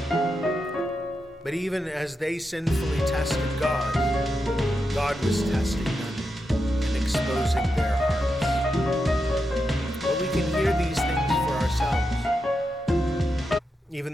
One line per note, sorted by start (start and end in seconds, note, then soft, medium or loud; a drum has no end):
0.00 0.13 C#5 medium
0.11 0.56 D#3 medium
0.11 0.56 F3 soft
0.11 0.57 C4 medium
0.11 0.42 G#4 medium
0.11 0.44 F5 loud
0.43 0.74 F#4 medium
0.43 0.76 D#5 medium
0.74 1.68 F4 medium
0.74 1.67 C#5 medium
2.67 3.28 C#2 loud
2.67 3.91 C3 medium
2.67 3.90 D#3 medium
2.67 3.91 F3 soft
2.67 kick loud
2.67 crash medium
2.67 ride medium
2.67 maracas medium
2.86 maracas soft
2.98 3.32 C#5 medium
2.98 kick medium
2.98 snare soft
2.98 ride medium
2.98 maracas soft
3.18 snare soft
3.18 maracas soft
3.31 3.91 C2 medium
3.31 3.64 C5 medium
3.31 snare loud
3.31 hi-hat pedal soft
3.31 ride medium
3.31 maracas medium
3.50 maracas soft
3.62 3.96 D#5 loud
3.62 ride medium
3.62 high conga medium
3.62 low conga medium
3.62 maracas soft
3.81 ride soft
3.81 maracas soft
3.94 4.55 A#1 loud
3.94 4.87 C3 medium
3.94 4.86 C#3 medium
3.94 4.86 G#3 medium
3.94 4.15 F5 loud
3.94 kick medium
3.94 ride medium
3.94 high conga soft
3.94 maracas medium
4.13 4.21 C#5 medium
4.13 maracas soft
4.26 ride medium
4.26 maracas soft
4.46 4.60 A#4 medium
4.46 ride soft
4.46 high conga medium
4.46 maracas soft
4.58 5.06 G1 medium
4.58 5.51 G#4 medium
4.58 snare medium
4.58 hi-hat pedal medium
4.58 ride medium
4.58 maracas medium
4.77 high conga medium
4.77 maracas soft
4.90 ride medium
4.90 low conga medium
4.90 maracas soft
5.09 muted upright bass stroke soft
5.09 snare soft
5.09 ride soft
5.09 maracas soft
5.22 5.83 F#1 loud
5.22 6.14 E3 medium
5.22 6.14 G#3 soft
5.22 6.14 A3 medium
5.22 ride medium
5.22 maracas medium
5.41 maracas soft
5.54 kick medium
5.54 snare soft
5.54 ride medium
5.54 maracas soft
5.72 snare soft
5.72 maracas soft
5.86 6.47 A1 medium
5.86 snare loud
5.86 hi-hat pedal soft
5.86 ride medium
5.86 maracas medium
6.04 maracas soft
6.17 ride medium
6.17 high conga medium
6.17 low conga medium
6.17 maracas soft
6.37 ride soft
6.37 maracas soft
6.49 7.11 B1 loud
6.49 7.74 A3 medium
6.49 7.74 C#4 medium
6.49 7.74 D#4 medium
6.49 kick medium
6.49 ride medium
6.49 high conga medium
6.49 maracas medium
6.67 maracas soft
6.81 ride medium
6.81 maracas soft
7.00 ride soft
7.00 high conga medium
7.00 maracas soft
7.13 7.62 D2 loud
7.13 7.36 D#5 medium
7.13 snare loud
7.13 hi-hat pedal medium
7.13 ride medium
7.13 maracas medium
7.33 7.57 F5 medium
7.33 high conga medium
7.33 maracas soft
7.45 kick medium
7.45 ride medium
7.45 low conga medium
7.45 maracas soft
7.57 7.79 F#5 medium
7.64 muted upright bass stroke soft
7.64 kick medium
7.64 snare soft
7.64 ride medium
7.64 maracas soft
7.77 8.38 C#2 loud
7.77 7.98 F5 medium
7.77 kick loud
7.77 ride medium
7.77 maracas medium
7.96 8.21 D#5 medium
7.96 maracas soft
8.09 kick medium
8.09 snare soft
8.09 ride medium
8.09 maracas soft
8.21 8.43 C#5 medium
8.28 snare soft
8.28 maracas soft
8.42 8.90 C2 medium
8.42 8.62 F5 medium
8.42 snare loud
8.42 hi-hat pedal medium
8.42 ride medium
8.42 maracas medium
8.61 8.85 D#5 medium
8.61 maracas soft
8.73 11.25 C3 medium
8.73 10.32 F3 medium
8.73 11.25 D#4 medium
8.73 ride medium
8.73 high conga medium
8.73 low conga medium
8.73 maracas soft
8.86 9.07 C#5 medium
8.92 muted upright bass stroke soft
8.92 ride soft
8.92 maracas soft
9.05 9.66 A#1 loud
9.05 9.26 D#5 medium
9.05 kick medium
9.05 ride medium
9.05 high conga soft
9.05 maracas medium
9.24 maracas soft
9.30 9.35 C#5 medium
9.37 ride medium
9.37 maracas soft
9.51 9.79 C5 medium
9.56 ride soft
9.56 high conga medium
9.56 maracas soft
9.69 10.17 D2 medium
9.69 snare loud
9.69 hi-hat pedal medium
9.69 ride medium
9.69 maracas medium
9.88 high conga medium
9.88 maracas soft
10.01 10.54 C#5 loud
10.01 ride medium
10.01 low conga medium
10.01 maracas soft
10.19 muted upright bass stroke soft
10.19 snare soft
10.19 ride medium
10.19 maracas soft
10.32 10.93 C#2 loud
10.32 11.27 D#3 medium
10.32 11.27 F3 soft
10.32 12.85 C5 medium
10.32 ride medium
10.32 maracas medium
10.51 10.58 D#5 medium
10.51 maracas soft
10.65 10.99 F5 medium
10.65 kick medium
10.65 snare soft
10.65 ride medium
10.65 maracas soft
10.83 ride medium
10.83 maracas soft
10.96 11.57 C2 medium
10.96 11.15 F#5 loud
10.96 snare loud
10.96 hi-hat pedal medium
10.96 ride medium
10.96 maracas medium
11.15 11.28 G#5 loud
11.15 maracas medium
11.28 11.57 D#3 medium
11.28 11.57 F3 medium
11.28 11.58 C4 medium
11.28 11.82 A#5 loud
11.28 ride medium
11.28 high conga medium
11.28 low conga medium
11.28 maracas soft
11.47 ride soft
11.47 maracas soft
11.60 12.22 A#1 loud
11.60 kick medium
11.60 ride medium
11.60 high conga medium
11.60 maracas medium
11.78 11.93 G#5 loud
11.78 maracas soft
11.92 12.25 F#5 medium
11.92 kick loud
11.92 ride medium
11.92 maracas soft
12.11 ride soft
12.11 high conga medium
12.11 maracas soft
12.25 12.30 F5 medium
12.44 12.85 C#5 medium
12.87 13.49 C#2 loud
12.87 13.32 D#3 soft
12.87 13.33 F3 soft
12.87 13.33 C4 medium
12.87 13.49 F4 medium
12.87 13.54 C5 medium
12.87 kick loud
12.87 ride medium
12.87 maracas medium
13.07 maracas soft
13.20 kick medium
13.20 ride medium
13.20 high conga soft
13.20 maracas soft
13.39 snare soft
13.39 ride soft
13.39 maracas soft
13.51 13.60 C2 medium
13.51 13.60 G#4 medium
13.51 13.60 D#5 loud
13.51 snare loud
13.51 hi-hat pedal soft
13.51 ride medium
13.51 maracas medium